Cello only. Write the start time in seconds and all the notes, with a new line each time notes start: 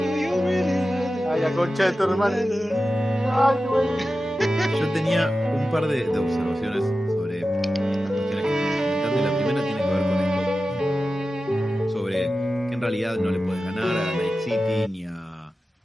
0.33 F#2
1.34 C#3
2.02 G2
2.70 A2
3.71 E2
4.39 A2
5.06 A2
6.08 E2
6.75 A2
7.42 G2
8.44 D3
9.12 C#3
9.79 F#2
10.80 C#3
11.48 A2
12.15 B2
13.16 F#2
13.84 E3
14.51 A2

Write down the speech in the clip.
Do you really wanna Ay, la concha de tu better? ¡Ay, duele! Yo tenía un par de, de observaciones sobre estas cuestiones que estamos comentando y la primera tiene que ver con esto sobre que en realidad no le puedes ganar a Night City ni a